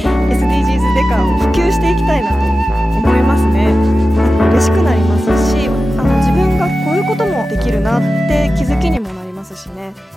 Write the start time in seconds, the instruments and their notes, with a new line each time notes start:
0.04 fm bass B1, reed electric piano A3 C#4 D4 F#4, flute F#5
0.41 flute A5
0.79 flute B5
1.15 reed electric piano A3 C#4 D4 F#4, flute A5
1.40 fm bass C#2, reed electric piano A3 C#4 D4 A4
1.54 fm bass A1, reed electric piano A#3 C4 E4 G4
1.62 reed electric piano C#4
2.30 fm bass C#2
2.67 fm bass A1
3.03 fm bass D2, reed electric piano A3 C#4 E4 F#4
3.65 reed electric piano A3 C#4 E4 A4
4.16 reed electric piano A3 C#4 E4 A4
4.40 fm bass E2, reed electric piano A3 C#4 E4 F#4
4.54 fm bass E2, reed electric piano A3 B3 D4 F#4
4.92 reed electric piano G5
5.27 fm bass B1, reed electric piano A3 C#4 D4 F#4 F#5
5.53 reed electric piano D5
5.67 fm bass F#1, reed electric piano C#5
6.02 fm bass B1, reed electric piano D3 F#3 A3 C#4
6.06 flute G#5
6.44 flute F#5
7.19 flute D5
7.55 fm bass A1
7.90 reed electric piano D3 F#3 A3 C#4, flute E5
8.30 fm bass A1
8.67 fm bass B1, flute F#5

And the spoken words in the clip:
SDGs デカを普及していきたいなと 思いますね。なんか嬉しくなりますしあの自分がこういうこともできるなって気づきにもなりますしね。